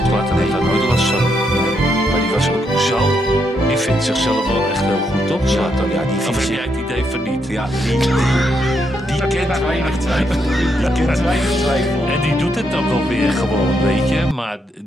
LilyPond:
<<
  \new Staff \with { instrumentName = "Violin section" } { \time 6/8 \key c \major \tempo 4. = 67 g''4 c'''8 e'''8 d'''4 | c'''4 a''8 b''8 b''8 r8 | d''8 e''8 b''8 a''8 g''8 d''8 | c''4. r4. |
\key c \minor r4. c''4. | d''4. b'4. | d''2. | ees''2. | }
  \new Staff \with { instrumentName = "Violin section" } { \time 6/8 \key c \major <g' c''>8 <g' c''>8 <g' c''>8 <g' c''>8 <g' c''>8 <g' c''>8 | <f' d''>8 <f' d''>8 <f' d''>8 <b' d''>8 <b' d''>8 <b' d''>8 | <a' c''>8 <a' c''>8 <a' c''>8 <b' d''>8 <b' d''>8 <b' d''>8 | <g' c''>8 <g' c''>8 <g' c''>8 e'8 g'8 d''8 |
\key c \minor c'8 ees'16 g'16 bes'8 aes'16 f'16 g'8 f'16 aes'16 | g'4 ees'8 d'4. | b16 c'16 d'16 f'16 aes'8 g'8 f'8 d'16 f'16 | ees'4 d'16 bes16 c'4. | }
  \new Staff \with { instrumentName = "Cello section" } { \time 6/8 \key c \major g'4. b'4. | a'4. g'4. | c'4. d'4. | e'2~ e'16 r8. |
\key c \minor c2. | b,2.~ | b,2. | c2. | }
  \new Staff \with { instrumentName = "Viola section" } { \time 6/8 \key c \major << { e'8 e'8 e'8 e'8 e'8 e'8 | d'8 d'8 d'8 g'8 g'8 g'8 | e'8 e'8 e'8 f'8 f'8 f'8 | e'8 e'8 e'8 e'8 e'8 e'8 |
\key c \minor g2.~ | g2. | g2.~ | g2. | } \\ { g8 g8 g8 g8 g8 g8 | a8 a8 a8 b8 b8 b8 | c'8 c'8 c'8 g8 g8 g8 | g8 g8 g8 g8 g8 g8 |
ees2. | g2. | f2. | ees2. | } >> }
  \new Staff \with { instrumentName = "Double bass section" } { \clef bass \time 6/8 \key c \major e,,8 e,,8 e,,8 e,,8 e,,8 e,,8 | f,,8 f,,8 f,,8 g,,8 g,,8 g,,8 | a,,8 a,,8 a,,8 g,,8 g,,8 g,,8 | c,8 c,8 c,8 c,8 c,8 c,8 |
\key c \minor c,2. | b,,2.~ | b,,2. | c,2. | }
>>